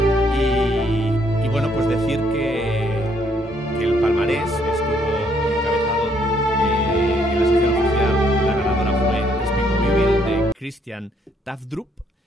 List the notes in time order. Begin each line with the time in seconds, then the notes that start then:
Already playing: A#1 D4 G4 D5 G5
0.31 D4 G4 D5
0.78 A1 E4 E5
1.22 A3 A4 C#5
1.66 A1
2.11 A3 A4 C#5
2.55 A1 G4 G5
3.00 A3 F4 A4 C#5 F5
3.23 E4 E5
3.43 D2 A3 F4 A4 D5 F5
3.90 A3 A4 D5
4.33 D2 A4 A5
4.78 A3 A4 D5
5.20 D2 A#4 A#5
5.64 A3 A4 D5
6.08 C#2 A4 A5
6.47 A3 A4 E5
6.91 C#2 F4 F5
7.33 A3 A4 E5
7.77 C#2 G4 G5
8.16 A3 A4 E5
8.58 C2 A3 F#4 A4 D5 F#5
9.41 A#1 G3 A#4 D5 A#5
9.84 G4 G5
10.25 A1 A3 E4 G4 C#5 E5